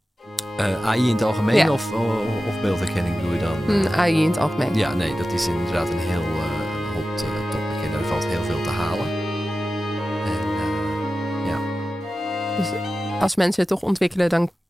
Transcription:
0.24 G#2 D#4 G#4 C5
1.25 A#4 D#5
1.75 G#4
2.21 C4 D#5
3.19 F4 G#4 C#5
3.67 C5
4.15 D#4 F4
4.62 C#4
5.08 F4 A#4 C#5
5.56 G#4
6.04 G#2 D#4 G#4 C5
7.01 C5
7.49 C#5
7.97 F4 A#4 D#5
8.48 G#4
8.96 D#4 G4 D#5
9.48 G#4
9.98 A#4 C#5
10.48 C5
11.00 C#4 A#4 C#5
12.06 G#2 D#4 C5 F5
12.84 G5
13.09 D#4 C5 G#5

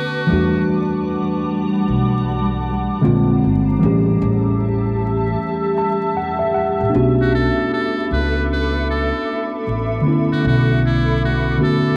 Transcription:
Already playing: D3 A3 B3 C#4 F#4 B4 A5 C#6 D6
0.27 E3 G3 A3
0.31 E2 G3 D4 F#4 F#5
1.88 B1
3.01 A#1 D3 G#3 A#3 C4 F4
3.44 G1
3.79 E3 G3 A3 G4 E5 A5 E6
3.83 A1 C#4 G4
4.22 A1
5.78 A5
6.17 F#5
6.39 E5
6.54 F#5
6.81 A1
6.90 A3 B3 D4
6.94 B1 C#4 F#4 A4 B5 D6
7.21 F#4
7.35 A4
7.73 A4
8.11 C#2 B4
8.53 B4
8.91 A4
9.67 A1
10.02 D3 A3 B3
10.07 C#4 E4
10.33 F#4
10.45 B1 F#4
10.86 E4
11.25 F#4
11.58 D3 A3 B3 C#4 F#4
11.64 A4

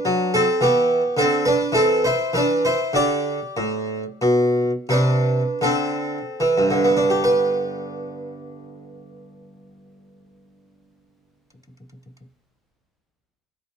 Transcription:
Already playing: D4 B4
0.05 F#3
0.34 C4 A4
0.61 E3 B3 G4
1.17 D3 C4 A4
1.45 D4 B4
1.72 E3 C4 A4
2.04 E4 C5
2.33 E3 D4 B4
2.65 E4 C5
2.93 D3 G4 D5
3.57 A2
4.22 B2
4.89 C3 D4 B4
5.61 D3 C4 A4
6.40 E3
6.58 G2
6.71 D3
6.84 B3
6.97 D4
7.10 G4
7.24 B4

